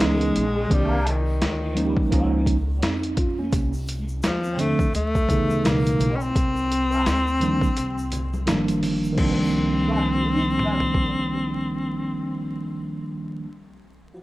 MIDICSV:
0, 0, Header, 1, 6, 480
1, 0, Start_track
1, 0, Tempo, 705882
1, 480, Time_signature, 4, 2, 24, 8
1, 9616, End_track
2, 0, Start_track
2, 0, Title_t, "Tine electric piano"
2, 0, Program_c, 0, 4
2, 0, Note_on_c, 0, 52, 67
2, 0, Note_on_c, 0, 56, 62
2, 0, Note_on_c, 0, 59, 58
2, 2, Note_on_c, 0, 61, 62
2, 7, Note_on_c, 0, 63, 73
2, 291, Note_off_c, 0, 52, 0
2, 293, Note_off_c, 0, 56, 0
2, 296, Note_off_c, 0, 59, 0
2, 298, Note_off_c, 0, 61, 0
2, 300, Note_off_c, 0, 63, 0
2, 468, Note_on_c, 0, 51, 75
2, 474, Note_on_c, 0, 55, 69
2, 480, Note_on_c, 0, 58, 69
2, 485, Note_on_c, 0, 60, 68
2, 487, Note_on_c, 0, 62, 83
2, 655, Note_off_c, 0, 51, 0
2, 658, Note_off_c, 0, 55, 0
2, 661, Note_off_c, 0, 58, 0
2, 663, Note_off_c, 0, 60, 0
2, 665, Note_off_c, 0, 62, 0
2, 1189, Note_on_c, 0, 53, 73
2, 1194, Note_on_c, 0, 56, 68
2, 1200, Note_on_c, 0, 58, 70
2, 1204, Note_on_c, 0, 61, 71
2, 1209, Note_on_c, 0, 63, 81
2, 1421, Note_off_c, 0, 53, 0
2, 1427, Note_off_c, 0, 56, 0
2, 1429, Note_on_c, 0, 53, 84
2, 1431, Note_off_c, 0, 58, 0
2, 1435, Note_on_c, 0, 56, 72
2, 1437, Note_off_c, 0, 61, 0
2, 1439, Note_on_c, 0, 58, 72
2, 1441, Note_off_c, 0, 63, 0
2, 1446, Note_on_c, 0, 61, 76
2, 1449, Note_on_c, 0, 63, 86
2, 1731, Note_off_c, 0, 53, 0
2, 1734, Note_off_c, 0, 56, 0
2, 1736, Note_off_c, 0, 58, 0
2, 1739, Note_off_c, 0, 61, 0
2, 1741, Note_off_c, 0, 63, 0
2, 1924, Note_on_c, 0, 63, 72
2, 1928, Note_on_c, 0, 60, 57
2, 2150, Note_off_c, 0, 63, 0
2, 2152, Note_off_c, 0, 60, 0
2, 2162, Note_on_c, 0, 65, 72
2, 2165, Note_on_c, 0, 61, 54
2, 2295, Note_off_c, 0, 65, 0
2, 2297, Note_off_c, 0, 61, 0
2, 2304, Note_on_c, 0, 61, 66
2, 2311, Note_on_c, 0, 58, 54
2, 2531, Note_off_c, 0, 61, 0
2, 2534, Note_off_c, 0, 58, 0
2, 3107, Note_on_c, 0, 50, 77
2, 3111, Note_on_c, 0, 53, 65
2, 3118, Note_on_c, 0, 57, 66
2, 3123, Note_on_c, 0, 60, 65
2, 3129, Note_on_c, 0, 62, 75
2, 3294, Note_off_c, 0, 50, 0
2, 3297, Note_off_c, 0, 53, 0
2, 3300, Note_off_c, 0, 57, 0
2, 3303, Note_off_c, 0, 60, 0
2, 3305, Note_off_c, 0, 62, 0
2, 3586, Note_on_c, 0, 49, 62
2, 3593, Note_on_c, 0, 52, 64
2, 3600, Note_on_c, 0, 68, 64
2, 3602, Note_on_c, 0, 59, 64
2, 3607, Note_on_c, 0, 63, 72
2, 3826, Note_off_c, 0, 49, 0
2, 3832, Note_off_c, 0, 52, 0
2, 3834, Note_on_c, 0, 49, 68
2, 3840, Note_on_c, 0, 52, 62
2, 3843, Note_on_c, 0, 56, 67
2, 3844, Note_off_c, 0, 63, 0
2, 3850, Note_on_c, 0, 47, 68
2, 3852, Note_on_c, 0, 63, 73
2, 3897, Note_off_c, 0, 68, 0
2, 3898, Note_off_c, 0, 59, 0
2, 4134, Note_off_c, 0, 49, 0
2, 4137, Note_off_c, 0, 52, 0
2, 4138, Note_off_c, 0, 56, 0
2, 4142, Note_off_c, 0, 47, 0
2, 4143, Note_off_c, 0, 63, 0
2, 5032, Note_on_c, 0, 51, 82
2, 5038, Note_on_c, 0, 53, 73
2, 5044, Note_on_c, 0, 55, 77
2, 5048, Note_on_c, 0, 58, 75
2, 5054, Note_on_c, 0, 62, 90
2, 5217, Note_off_c, 0, 51, 0
2, 5220, Note_off_c, 0, 53, 0
2, 5223, Note_off_c, 0, 55, 0
2, 5225, Note_off_c, 0, 58, 0
2, 5228, Note_off_c, 0, 62, 0
2, 5752, Note_on_c, 0, 51, 83
2, 5757, Note_on_c, 0, 53, 79
2, 5762, Note_on_c, 0, 55, 76
2, 5768, Note_on_c, 0, 58, 81
2, 5773, Note_on_c, 0, 62, 90
2, 6196, Note_off_c, 0, 51, 0
2, 6204, Note_on_c, 0, 51, 86
2, 6213, Note_off_c, 0, 53, 0
2, 6221, Note_on_c, 0, 53, 72
2, 6236, Note_off_c, 0, 55, 0
2, 6244, Note_off_c, 0, 58, 0
2, 6244, Note_on_c, 0, 55, 65
2, 6247, Note_off_c, 0, 62, 0
2, 6265, Note_on_c, 0, 58, 70
2, 6285, Note_on_c, 0, 62, 92
2, 9135, Note_off_c, 0, 51, 0
2, 9143, Note_off_c, 0, 53, 0
2, 9155, Note_off_c, 0, 55, 0
2, 9165, Note_off_c, 0, 58, 0
2, 9175, Note_off_c, 0, 62, 0
2, 9616, End_track
3, 0, Start_track
3, 0, Title_t, "Alto saxophone"
3, 0, Program_c, 1, 65
3, 0, Note_on_c, 1, 56, 97
3, 500, Note_on_c, 1, 55, 90
3, 510, Note_off_c, 1, 56, 0
3, 730, Note_off_c, 1, 55, 0
3, 737, Note_on_c, 1, 51, 74
3, 1661, Note_off_c, 1, 51, 0
3, 2892, Note_on_c, 1, 53, 86
3, 3129, Note_on_c, 1, 57, 97
3, 3139, Note_off_c, 1, 53, 0
3, 3365, Note_off_c, 1, 57, 0
3, 3368, Note_on_c, 1, 57, 101
3, 3840, Note_on_c, 1, 58, 99
3, 3850, Note_off_c, 1, 57, 0
3, 4184, Note_on_c, 1, 61, 68
3, 4195, Note_off_c, 1, 58, 0
3, 4229, Note_on_c, 1, 60, 109
3, 4239, Note_off_c, 1, 61, 0
3, 5665, Note_off_c, 1, 60, 0
3, 6253, Note_on_c, 1, 60, 86
3, 8683, Note_off_c, 1, 60, 0
3, 9616, End_track
4, 0, Start_track
4, 0, Title_t, "Upright bass"
4, 0, Program_c, 2, 32
4, 4, Note_on_c, 2, 37, 93
4, 231, Note_off_c, 2, 37, 0
4, 243, Note_on_c, 2, 34, 88
4, 470, Note_off_c, 2, 34, 0
4, 480, Note_on_c, 2, 36, 101
4, 936, Note_off_c, 2, 36, 0
4, 960, Note_on_c, 2, 38, 90
4, 1322, Note_off_c, 2, 38, 0
4, 1443, Note_on_c, 2, 37, 109
4, 1898, Note_off_c, 2, 37, 0
4, 1919, Note_on_c, 2, 41, 82
4, 2376, Note_off_c, 2, 41, 0
4, 2396, Note_on_c, 2, 36, 110
4, 2854, Note_off_c, 2, 36, 0
4, 2876, Note_on_c, 2, 39, 91
4, 3241, Note_off_c, 2, 39, 0
4, 3356, Note_on_c, 2, 38, 94
4, 3814, Note_off_c, 2, 38, 0
4, 3840, Note_on_c, 2, 37, 96
4, 4068, Note_off_c, 2, 37, 0
4, 4076, Note_on_c, 2, 35, 81
4, 4306, Note_off_c, 2, 35, 0
4, 4322, Note_on_c, 2, 36, 90
4, 4777, Note_off_c, 2, 36, 0
4, 4800, Note_on_c, 2, 38, 96
4, 5162, Note_off_c, 2, 38, 0
4, 5284, Note_on_c, 2, 36, 102
4, 5738, Note_off_c, 2, 36, 0
4, 5762, Note_on_c, 2, 31, 94
4, 6217, Note_off_c, 2, 31, 0
4, 6242, Note_on_c, 2, 36, 97
4, 9154, Note_off_c, 2, 36, 0
4, 9616, End_track
5, 0, Start_track
5, 0, Title_t, "Muted upright bass strokes"
5, 1339, Note_on_c, 9, 29, 48
5, 1407, Note_off_c, 9, 29, 0
5, 3256, Note_on_c, 9, 29, 51
5, 3324, Note_off_c, 9, 29, 0
5, 5179, Note_on_c, 9, 29, 50
5, 5247, Note_off_c, 9, 29, 0
5, 9616, End_track
6, 0, Start_track
6, 0, Title_t, "Drums"
6, 2, Note_on_c, 9, 42, 89
6, 6, Note_on_c, 9, 38, 113
6, 70, Note_off_c, 9, 42, 0
6, 74, Note_off_c, 9, 38, 0
6, 143, Note_on_c, 9, 42, 44
6, 211, Note_off_c, 9, 42, 0
6, 243, Note_on_c, 9, 42, 71
6, 311, Note_off_c, 9, 42, 0
6, 481, Note_on_c, 9, 36, 105
6, 482, Note_on_c, 9, 42, 82
6, 549, Note_off_c, 9, 36, 0
6, 550, Note_off_c, 9, 42, 0
6, 725, Note_on_c, 9, 42, 77
6, 793, Note_off_c, 9, 42, 0
6, 963, Note_on_c, 9, 42, 75
6, 965, Note_on_c, 9, 38, 98
6, 1031, Note_off_c, 9, 42, 0
6, 1033, Note_off_c, 9, 38, 0
6, 1202, Note_on_c, 9, 42, 66
6, 1270, Note_off_c, 9, 42, 0
6, 1337, Note_on_c, 9, 36, 88
6, 1405, Note_off_c, 9, 36, 0
6, 1441, Note_on_c, 9, 36, 83
6, 1444, Note_on_c, 9, 42, 90
6, 1509, Note_off_c, 9, 36, 0
6, 1512, Note_off_c, 9, 42, 0
6, 1675, Note_on_c, 9, 36, 82
6, 1680, Note_on_c, 9, 42, 74
6, 1743, Note_off_c, 9, 36, 0
6, 1748, Note_off_c, 9, 42, 0
6, 1921, Note_on_c, 9, 42, 85
6, 1924, Note_on_c, 9, 38, 110
6, 1989, Note_off_c, 9, 42, 0
6, 1992, Note_off_c, 9, 38, 0
6, 2062, Note_on_c, 9, 42, 44
6, 2130, Note_off_c, 9, 42, 0
6, 2155, Note_on_c, 9, 42, 76
6, 2156, Note_on_c, 9, 36, 94
6, 2223, Note_off_c, 9, 42, 0
6, 2224, Note_off_c, 9, 36, 0
6, 2397, Note_on_c, 9, 36, 109
6, 2397, Note_on_c, 9, 42, 91
6, 2397, Note_on_c, 9, 82, 41
6, 2465, Note_off_c, 9, 36, 0
6, 2465, Note_off_c, 9, 42, 0
6, 2465, Note_off_c, 9, 82, 0
6, 2540, Note_on_c, 9, 82, 39
6, 2608, Note_off_c, 9, 82, 0
6, 2635, Note_on_c, 9, 82, 45
6, 2643, Note_on_c, 9, 42, 78
6, 2703, Note_off_c, 9, 82, 0
6, 2711, Note_off_c, 9, 42, 0
6, 2778, Note_on_c, 9, 82, 42
6, 2846, Note_off_c, 9, 82, 0
6, 2875, Note_on_c, 9, 82, 66
6, 2881, Note_on_c, 9, 42, 76
6, 2882, Note_on_c, 9, 38, 101
6, 2943, Note_off_c, 9, 82, 0
6, 2949, Note_off_c, 9, 42, 0
6, 2950, Note_off_c, 9, 38, 0
6, 3017, Note_on_c, 9, 82, 41
6, 3085, Note_off_c, 9, 82, 0
6, 3119, Note_on_c, 9, 64, 57
6, 3119, Note_on_c, 9, 82, 42
6, 3120, Note_on_c, 9, 42, 64
6, 3187, Note_off_c, 9, 64, 0
6, 3187, Note_off_c, 9, 82, 0
6, 3188, Note_off_c, 9, 42, 0
6, 3257, Note_on_c, 9, 36, 96
6, 3260, Note_on_c, 9, 82, 47
6, 3325, Note_off_c, 9, 36, 0
6, 3328, Note_off_c, 9, 82, 0
6, 3359, Note_on_c, 9, 82, 54
6, 3364, Note_on_c, 9, 42, 88
6, 3427, Note_off_c, 9, 82, 0
6, 3432, Note_off_c, 9, 42, 0
6, 3503, Note_on_c, 9, 36, 86
6, 3503, Note_on_c, 9, 82, 44
6, 3571, Note_off_c, 9, 36, 0
6, 3571, Note_off_c, 9, 82, 0
6, 3595, Note_on_c, 9, 36, 92
6, 3602, Note_on_c, 9, 42, 67
6, 3602, Note_on_c, 9, 64, 68
6, 3602, Note_on_c, 9, 82, 49
6, 3663, Note_off_c, 9, 36, 0
6, 3670, Note_off_c, 9, 42, 0
6, 3670, Note_off_c, 9, 64, 0
6, 3670, Note_off_c, 9, 82, 0
6, 3742, Note_on_c, 9, 63, 62
6, 3742, Note_on_c, 9, 82, 46
6, 3810, Note_off_c, 9, 63, 0
6, 3810, Note_off_c, 9, 82, 0
6, 3842, Note_on_c, 9, 82, 57
6, 3843, Note_on_c, 9, 42, 85
6, 3847, Note_on_c, 9, 38, 114
6, 3910, Note_off_c, 9, 82, 0
6, 3911, Note_off_c, 9, 42, 0
6, 3915, Note_off_c, 9, 38, 0
6, 3986, Note_on_c, 9, 63, 57
6, 3986, Note_on_c, 9, 82, 43
6, 3989, Note_on_c, 9, 42, 46
6, 4054, Note_off_c, 9, 63, 0
6, 4054, Note_off_c, 9, 82, 0
6, 4057, Note_off_c, 9, 42, 0
6, 4082, Note_on_c, 9, 64, 70
6, 4082, Note_on_c, 9, 82, 43
6, 4085, Note_on_c, 9, 42, 75
6, 4150, Note_off_c, 9, 64, 0
6, 4150, Note_off_c, 9, 82, 0
6, 4153, Note_off_c, 9, 42, 0
6, 4221, Note_on_c, 9, 82, 43
6, 4289, Note_off_c, 9, 82, 0
6, 4322, Note_on_c, 9, 36, 119
6, 4322, Note_on_c, 9, 82, 46
6, 4323, Note_on_c, 9, 42, 91
6, 4390, Note_off_c, 9, 36, 0
6, 4390, Note_off_c, 9, 82, 0
6, 4391, Note_off_c, 9, 42, 0
6, 4463, Note_on_c, 9, 82, 39
6, 4531, Note_off_c, 9, 82, 0
6, 4566, Note_on_c, 9, 82, 43
6, 4567, Note_on_c, 9, 42, 84
6, 4634, Note_off_c, 9, 82, 0
6, 4635, Note_off_c, 9, 42, 0
6, 4704, Note_on_c, 9, 82, 41
6, 4772, Note_off_c, 9, 82, 0
6, 4803, Note_on_c, 9, 42, 75
6, 4804, Note_on_c, 9, 38, 106
6, 4806, Note_on_c, 9, 82, 62
6, 4871, Note_off_c, 9, 42, 0
6, 4872, Note_off_c, 9, 38, 0
6, 4874, Note_off_c, 9, 82, 0
6, 4946, Note_on_c, 9, 82, 39
6, 5014, Note_off_c, 9, 82, 0
6, 5040, Note_on_c, 9, 42, 63
6, 5045, Note_on_c, 9, 64, 61
6, 5045, Note_on_c, 9, 82, 41
6, 5108, Note_off_c, 9, 42, 0
6, 5113, Note_off_c, 9, 64, 0
6, 5113, Note_off_c, 9, 82, 0
6, 5178, Note_on_c, 9, 36, 91
6, 5186, Note_on_c, 9, 82, 47
6, 5246, Note_off_c, 9, 36, 0
6, 5254, Note_off_c, 9, 82, 0
6, 5281, Note_on_c, 9, 42, 101
6, 5285, Note_on_c, 9, 82, 60
6, 5349, Note_off_c, 9, 42, 0
6, 5353, Note_off_c, 9, 82, 0
6, 5428, Note_on_c, 9, 82, 45
6, 5496, Note_off_c, 9, 82, 0
6, 5519, Note_on_c, 9, 42, 73
6, 5525, Note_on_c, 9, 64, 64
6, 5525, Note_on_c, 9, 82, 48
6, 5587, Note_off_c, 9, 42, 0
6, 5593, Note_off_c, 9, 64, 0
6, 5593, Note_off_c, 9, 82, 0
6, 5667, Note_on_c, 9, 63, 65
6, 5667, Note_on_c, 9, 82, 48
6, 5735, Note_off_c, 9, 63, 0
6, 5735, Note_off_c, 9, 82, 0
6, 5759, Note_on_c, 9, 42, 87
6, 5763, Note_on_c, 9, 38, 117
6, 5766, Note_on_c, 9, 82, 61
6, 5827, Note_off_c, 9, 42, 0
6, 5831, Note_off_c, 9, 38, 0
6, 5834, Note_off_c, 9, 82, 0
6, 5904, Note_on_c, 9, 42, 50
6, 5908, Note_on_c, 9, 63, 60
6, 5908, Note_on_c, 9, 82, 45
6, 5972, Note_off_c, 9, 42, 0
6, 5976, Note_off_c, 9, 63, 0
6, 5976, Note_off_c, 9, 82, 0
6, 6002, Note_on_c, 9, 46, 53
6, 6007, Note_on_c, 9, 64, 63
6, 6007, Note_on_c, 9, 82, 46
6, 6070, Note_off_c, 9, 46, 0
6, 6075, Note_off_c, 9, 64, 0
6, 6075, Note_off_c, 9, 82, 0
6, 6148, Note_on_c, 9, 82, 46
6, 6216, Note_off_c, 9, 82, 0
6, 6240, Note_on_c, 9, 49, 84
6, 6242, Note_on_c, 9, 36, 93
6, 6250, Note_on_c, 9, 63, 74
6, 6308, Note_off_c, 9, 49, 0
6, 6310, Note_off_c, 9, 36, 0
6, 6318, Note_off_c, 9, 63, 0
6, 7203, Note_on_c, 9, 47, 62
6, 7271, Note_off_c, 9, 47, 0
6, 7346, Note_on_c, 9, 43, 71
6, 7414, Note_off_c, 9, 43, 0
6, 7443, Note_on_c, 9, 36, 78
6, 7511, Note_off_c, 9, 36, 0
6, 9616, End_track
0, 0, End_of_file